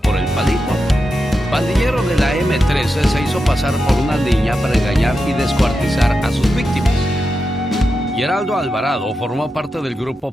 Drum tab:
CC |----------------|----------------|----------------|----------------|
HH |x-o-x-o-x-o-x-o-|x-o-x-o-x-o-x-o-|x-o-x-o-x-o-x-o-|x-o-x-o-x-o-x-o-|
SD |----o-------o---|----o-------o---|----o-------o---|----o-------o---|
BD |o---o---o---o---|o---o---o---o---|o---o---o---o-o-|----o---o---o---|

CC |x---------------|----------------|
HH |----------------|----------------|
SD |--------o-------|----------------|
BD |o--------o------|----------------|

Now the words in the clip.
por el palito. Pandillero de la M13 se hizo pasar por una niña para engañar y descuartizar a sus víctimas. Geraldo Alvarado formó parte del grupo